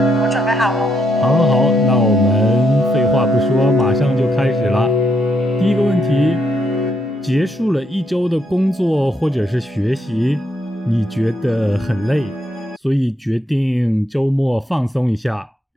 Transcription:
0.00 6.96 B2 medium
0.00 6.96 G#3 medium
0.00 6.96 C#4 medium
0.00 6.95 F#4 medium
0.00 11.30 B4 medium
0.00 8.91 E5 medium
6.96 12.77 F#3 medium
6.96 12.77 G#4 medium
6.96 12.77 G#5 medium
7.51 12.77 B3 medium
7.94 12.77 D5 medium
9.08 12.77 E4 medium
10.08 12.77 A3 medium

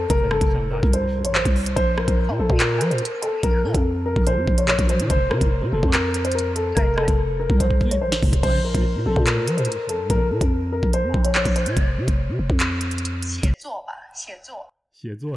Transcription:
0.10 0.40 F1 loud
0.10 0.26 A#4 loud
0.10 kick loud
0.10 closed hi-hat loud
0.31 0.70 A4 loud
0.31 cross-stick loud
0.41 0.81 F1 loud
0.41 kick loud
0.41 closed hi-hat medium
0.73 0.89 A#4 medium
0.83 1.26 C2 loud
0.83 kick medium
0.93 1.23 C5 medium
0.93 closed hi-hat medium
1.25 1.44 A1 loud
1.25 1.33 C#5 medium
1.25 closed hi-hat medium
1.35 1.51 C5 medium
1.35 clap loud
1.45 1.75 C2 loud
1.45 kick medium
1.45 closed hi-hat medium
1.56 open hi-hat medium
1.66 closed hi-hat medium
1.76 2.07 A#1 loud
1.76 1.92 C5 loud
1.76 kick loud
1.76 closed hi-hat loud
1.98 2.37 A#4 medium
1.98 cross-stick loud
2.08 2.30 A#1 loud
2.08 kick medium
2.08 closed hi-hat medium
2.29 2.39 A#2 loud
2.39 2.49 A#1 loud
2.39 2.55 A4 medium
2.50 2.82 A#2 loud
2.50 kick medium
2.60 2.89 A#4 medium
2.60 clap loud
2.60 closed hi-hat medium
2.81 2.93 F3 loud
2.81 closed hi-hat medium
2.91 3.01 A#2 loud
2.91 2.99 C5 medium
2.91 closed hi-hat soft
2.98 3.17 A#4 medium
2.98 closed hi-hat medium
3.05 closed hi-hat medium
3.23 3.38 A4 medium
3.23 closed hi-hat medium
3.43 3.66 A#1 loud
3.43 3.59 A#4 loud
3.43 kick loud
3.43 closed hi-hat loud
3.64 3.74 A#2 loud
3.64 4.03 A4 medium
3.75 4.15 F2 loud
3.75 kick medium
3.75 closed hi-hat medium
4.06 4.22 A#4 medium
4.16 4.39 A#1 loud
4.16 kick medium
4.27 4.56 C5 medium
4.27 closed hi-hat medium
4.37 4.47 F2 loud
4.48 4.78 A#1 loud
4.48 kick loud
4.58 4.66 C#5 medium
4.58 closed hi-hat medium
4.68 4.84 C#5 medium
4.68 clap loud
4.79 5.01 A#1 loud
4.79 kick medium
4.79 closed hi-hat medium
4.89 5.05 C5 medium
4.89 closed hi-hat medium
5.00 5.10 A#2 loud
5.00 closed hi-hat medium
5.10 5.32 F1 loud
5.10 5.26 C5 loud
5.10 kick loud
5.10 closed hi-hat loud
5.31 5.41 C3 loud
5.31 5.70 A#4 medium
5.31 cross-stick loud
5.41 5.64 F1 loud
5.41 kick medium
5.41 closed hi-hat medium
5.62 5.72 C3 loud
5.72 5.82 F1 loud
5.72 5.88 A4 medium
5.83 6.73 F2 loud
5.83 kick medium
5.93 6.23 A#4 medium
5.93 clap loud
5.93 closed hi-hat medium
6.14 closed hi-hat medium
6.25 6.33 C5 medium
6.25 closed hi-hat soft
6.32 6.51 A#4 medium
6.32 closed hi-hat medium
6.39 closed hi-hat medium
6.55 6.71 A4 medium
6.55 closed hi-hat medium
6.77 7.07 F1 loud
6.77 6.93 A#4 loud
6.77 kick loud
6.77 closed hi-hat medium
6.97 7.37 A4 medium
6.97 cross-stick loud
7.08 7.48 F1 loud
7.08 kick medium
7.08 closed hi-hat medium
7.40 7.55 A#4 medium
7.50 8.03 C2 loud
7.50 kick medium
7.60 7.90 C5 medium
7.60 kick medium
7.60 closed hi-hat medium
7.71 kick medium
7.81 kick medium
7.91 7.99 C#5 medium
7.91 closed hi-hat medium
8.02 8.22 A1 loud
8.02 8.17 C5 medium
8.12 snare medium
8.12 closed hi-hat medium
8.23 8.43 F1 loud
8.23 kick loud
8.23 open hi-hat medium
8.33 kick loud
8.33 closed hi-hat medium
8.43 8.73 A#1 loud
8.43 8.59 C5 loud
8.43 kick loud
8.43 closed hi-hat medium
8.43 crash medium
8.65 9.04 A#4 medium
8.75 8.97 A#1 loud
8.75 kick medium
8.75 closed hi-hat medium
8.95 9.05 A#2 medium
9.06 9.16 A#1 loud
9.06 9.22 A4 medium
9.16 9.49 A#2 loud
9.16 kick medium
9.27 9.56 A#4 medium
9.27 clap loud
9.27 closed hi-hat medium
9.48 9.59 F3 loud
9.48 closed hi-hat medium
9.57 9.68 A#2 loud
9.57 9.65 C5 medium
9.57 closed hi-hat soft
9.65 9.84 A#4 medium
9.65 closed hi-hat medium
9.72 closed hi-hat medium
9.89 10.05 A4 medium
9.89 closed hi-hat medium
10.10 10.32 A#1 loud
10.10 10.26 A#4 loud
10.10 kick loud
10.10 closed hi-hat medium
10.31 10.41 A#2 loud
10.31 10.70 A4 medium
10.41 10.81 F2 loud
10.41 kick medium
10.41 closed hi-hat medium
10.72 10.88 A#4 medium
10.83 11.05 A#1 loud
10.83 kick medium
10.93 11.23 C5 medium
10.93 closed hi-hat medium
11.04 11.14 F2 loud
11.14 11.44 A#1 loud
11.14 kick medium
11.24 11.32 C#5 medium
11.24 closed hi-hat medium
11.35 11.51 C#5 medium
11.35 clap loud
11.45 11.68 A#1 loud
11.45 kick medium
11.45 closed hi-hat medium
11.56 11.72 C5 medium
11.56 closed hi-hat medium
11.66 11.76 A#2 loud
11.66 closed hi-hat medium
11.77 11.99 F1 loud
11.77 kick loud
11.77 closed hi-hat medium
11.97 12.07 C3 loud
12.08 12.30 F1 loud
12.08 kick medium
12.08 closed hi-hat medium
12.29 12.39 C3 medium
12.39 12.49 F1 loud
12.50 13.40 F2 loud
12.50 kick medium
12.60 clap loud
12.60 closed hi-hat medium
12.81 closed hi-hat medium
12.91 closed hi-hat soft
12.98 closed hi-hat medium
13.05 closed hi-hat medium
13.23 closed hi-hat medium
13.43 13.54 F1 loud
13.43 kick loud
13.43 closed hi-hat medium

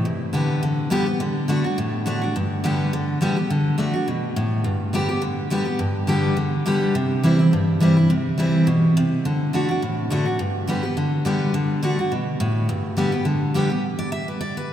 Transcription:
0.05 0.60 G2 medium
0.33 0.61 D3 medium
0.33 0.61 G3 medium
0.33 0.62 B3 loud
0.33 0.62 G4 medium
0.63 0.89 D3 medium
0.90 1.06 D3 medium
0.90 1.06 G3 medium
0.90 1.07 B3 loud
0.90 1.05 G4 loud
1.06 1.20 B3 soft
1.06 1.19 G4 soft
1.20 1.47 D3 medium
1.48 1.63 D3 medium
1.48 1.64 A3 medium
1.48 1.64 D4 medium
1.48 1.63 F#4 medium
1.64 1.78 D4 soft
1.64 1.77 F#4 medium
1.78 2.33 A2 medium
2.06 2.21 D3 medium
2.06 2.22 A3 loud
2.06 2.22 D4 medium
2.06 2.20 F#4 medium
2.21 2.35 D4 soft
2.21 2.34 F#4 soft
2.36 2.90 G2 medium
2.64 2.91 D3 medium
2.64 2.91 G3 medium
2.64 2.92 B3 medium
2.64 2.92 G4 medium
2.93 3.19 D3 medium
3.21 3.36 D3 medium
3.21 3.36 G3 medium
3.21 3.37 B3 loud
3.21 3.35 G4 medium
3.36 3.50 B3 soft
3.36 3.49 G4 soft
3.50 3.77 D3 medium
3.78 3.93 D3 medium
3.78 3.93 A3 medium
3.78 3.94 D4 medium
3.78 3.92 F#4 medium
3.94 4.08 D4 soft
3.94 4.07 F#4 medium
4.08 4.35 B2 medium
4.36 4.64 A2 medium
4.64 5.19 G2 medium
4.93 5.08 D3 medium
4.93 5.09 G3 medium
4.93 5.09 B3 medium
4.93 5.07 G4 medium
5.09 5.22 B3 soft
5.09 5.22 G4 medium
5.22 5.49 D3 medium
5.50 5.66 D3 medium
5.50 5.66 G3 loud
5.50 5.66 B3 medium
5.50 5.64 G4 loud
5.65 5.80 B3 soft
5.65 5.79 G4 soft
5.79 6.34 G2 medium
6.07 6.35 D3 medium
6.07 6.36 G3 medium
6.07 6.36 B3 medium
6.07 6.36 G4 loud
6.37 6.64 D3 medium
6.66 6.93 D3 medium
6.66 6.93 G3 loud
6.66 6.94 B3 medium
6.66 6.94 G4 loud
6.95 7.50 C3 medium
7.23 7.38 E3 medium
7.23 7.39 G3 medium
7.23 7.39 C4 medium
7.23 7.38 E4 medium
7.39 7.53 C4 soft
7.39 7.52 E4 medium
7.53 8.07 G2 medium
7.80 7.96 E3 medium
7.80 7.96 G3 medium
7.80 7.96 C4 medium
7.80 7.95 E4 loud
7.97 8.10 C4 soft
7.97 8.09 E4 medium
8.10 8.65 C3 medium
8.38 8.65 E3 medium
8.38 8.66 G3 medium
8.38 8.66 C4 medium
8.38 8.66 E4 loud
8.67 8.94 B2 medium
8.97 9.24 C3 medium
9.25 9.52 D3 medium
9.53 9.68 D3 medium
9.53 9.68 A3 medium
9.53 9.69 D4 medium
9.53 9.67 F#4 medium
9.69 9.82 D4 medium
9.69 9.81 F#4 medium
9.82 10.37 A2 medium
10.10 10.25 D3 medium
10.10 10.26 A3 loud
10.10 10.26 D4 medium
10.10 10.24 F#4 loud
10.26 10.39 D4 soft
10.26 10.39 F#4 medium
10.39 10.94 G2 medium
10.67 10.83 D3 medium
10.67 10.83 G3 medium
10.67 10.84 B3 loud
10.67 10.81 G4 medium
10.83 10.97 B3 soft
10.83 10.96 G4 medium
10.97 11.24 D3 medium
11.25 11.53 D3 medium
11.25 11.53 G3 medium
11.25 11.53 B3 medium
11.25 11.54 G4 medium
11.54 11.81 D3 medium
11.83 11.98 D3 medium
11.83 11.98 A3 medium
11.83 11.98 D4 medium
11.83 11.98 F#4 medium
11.99 12.12 D4 soft
11.99 12.11 F#4 medium
12.12 12.39 B2 medium
12.40 12.68 A2 medium
12.69 13.24 G2 medium
12.97 13.12 D3 medium
12.97 13.12 G3 medium
12.97 13.13 B3 medium
12.97 13.11 G4 medium
13.12 13.26 B3 medium
13.12 13.25 G4 medium
13.25 13.53 D3 medium
13.54 13.70 D3 medium
13.54 13.70 G3 medium
13.54 13.70 B3 loud
13.54 13.69 G4 medium
13.70 13.84 B3 soft
13.70 13.83 G4 medium
13.99 14.12 D5 medium
14.12 14.27 E5 loud
14.28 14.41 B4 medium
14.41 14.56 D5 medium
14.57 14.72 B4 medium

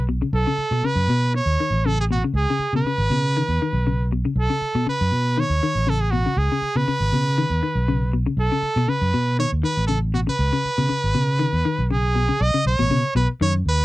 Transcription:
0.00 0.21 B1 medium
0.09 0.17 B2 medium
0.22 0.29 C#3 medium
0.33 0.44 B1 loud
0.33 0.87 A4 medium
0.47 0.63 C#3 medium
0.58 muted fingered electric bass stroke soft
0.71 0.81 B2 medium
0.71 0.80 B2 medium
0.83 1.00 C#3 medium
0.83 1.35 B4 loud
0.83 muted fingered electric bass stroke soft
0.96 1.06 F#2 medium
1.08 1.39 B2 medium
1.08 1.26 B2 medium
1.34 1.87 C#5 medium
1.34 muted clean electric guitar stroke medium
1.46 1.56 D#2 medium
1.60 1.76 D#3 medium
1.70 2.22 A1 medium
1.86 2.01 C#3 medium
1.86 1.99 A4 medium
2.00 2.05 G#4 medium
2.11 2.19 B2 medium
2.11 2.23 F#4 medium
2.24 2.32 C#3 medium
2.34 2.45 C#2 loud
2.34 2.72 G#4 medium
2.50 2.66 C#3 medium
2.59 muted fingered electric bass stroke soft
2.73 2.82 B2 medium
2.73 2.83 C#3 medium
2.73 4.09 B4 medium
2.84 3.02 C#3 medium
2.84 muted fingered electric bass stroke soft
2.98 3.08 G#1 medium
3.10 3.27 B2 medium
3.10 3.41 C#3 medium
3.37 3.52 D#3 medium
3.49 3.58 E2 medium
3.62 3.78 D#3 medium
3.73 4.24 B1 medium
3.87 4.02 C#3 medium
4.12 4.21 B2 medium
4.25 4.32 C#3 medium
4.36 4.47 B1 loud
4.36 4.84 A4 medium
4.50 4.66 C#3 medium
4.61 muted fingered electric bass stroke soft
4.75 4.84 B2 medium
4.75 4.83 B2 medium
4.86 5.03 C#3 medium
4.86 5.41 B4 medium
4.86 muted fingered electric bass stroke soft
5.01 5.10 F#2 medium
5.12 5.43 B2 medium
5.38 5.53 D#3 medium
5.38 5.91 C#5 medium
5.50 5.59 D#2 medium
5.63 5.79 D#3 medium
5.75 6.25 A1 medium
5.87 6.03 C#3 medium
5.87 6.03 A4 medium
6.01 6.12 G#4 medium
6.11 6.21 B2 medium
6.11 6.39 F#4 medium
6.26 6.33 C#3 medium
6.37 6.48 C#2 loud
6.37 6.78 G#4 medium
6.52 6.67 C#3 medium
6.62 muted fingered electric bass stroke soft
6.76 6.83 B2 medium
6.76 6.85 C#3 medium
6.76 8.14 B4 medium
6.87 7.04 C#3 medium
6.87 muted fingered electric bass stroke soft
7.00 7.10 G#1 medium
7.12 7.29 B2 medium
7.12 7.44 C#3 medium
7.38 7.54 D#3 medium
7.50 7.60 E2 medium
7.63 7.79 D#3 medium
7.75 8.26 B1 medium
7.88 8.04 C#3 medium
8.13 8.22 B2 medium
8.26 8.34 C#3 medium
8.37 8.48 B1 loud
8.37 8.91 A4 medium
8.52 8.68 C#3 medium
8.62 muted fingered electric bass stroke soft
8.76 8.86 B2 medium
8.76 8.85 B2 medium
8.88 9.04 C#3 medium
8.88 9.39 B4 medium
8.88 muted fingered electric bass stroke soft
9.02 9.11 F#2 medium
9.14 9.45 B2 medium
9.14 9.30 B2 medium
9.39 9.55 D#3 medium
9.39 9.51 C#5 medium
9.52 9.62 D#2 medium
9.63 9.80 D#3 medium
9.63 9.87 B4 medium
9.77 10.27 A1 medium
9.87 10.05 C#3 medium
9.87 9.99 A4 medium
10.14 10.23 B2 medium
10.14 10.20 F#4 medium
10.27 10.35 C#3 medium
10.27 11.87 B4 medium
10.39 10.50 C#2 loud
10.53 10.69 C#3 medium
10.65 muted fingered electric bass stroke soft
10.78 10.85 B2 medium
10.78 10.88 C#3 medium
10.89 11.05 C#3 medium
10.89 muted fingered electric bass stroke soft
11.04 11.13 G#1 medium
11.15 11.31 B2 medium
11.15 11.46 C#3 medium
11.39 11.56 D#3 medium
11.53 11.62 E2 medium
11.65 11.81 D#3 medium
11.79 12.29 B1 medium
11.90 12.06 C#3 medium
11.90 12.43 G#4 medium
12.15 12.24 B2 medium
12.29 12.36 C#3 medium
12.41 12.51 B1 loud
12.41 12.66 D#5 loud
12.54 12.70 C#3 medium
12.54 muted fingered electric bass stroke soft
12.66 12.76 B1 medium
12.66 13.13 C#5 loud
12.79 12.88 A1 medium
12.79 12.87 B2 medium
12.90 13.01 B2 medium
12.90 13.07 C#3 medium
13.15 13.26 B1 medium
13.15 13.32 B2 medium
13.15 13.28 B4 medium
13.41 13.61 F#2 medium
13.41 13.57 D#3 medium
13.41 13.53 C#5 medium
13.65 13.84 D#2 medium
13.65 13.84 B4 loud

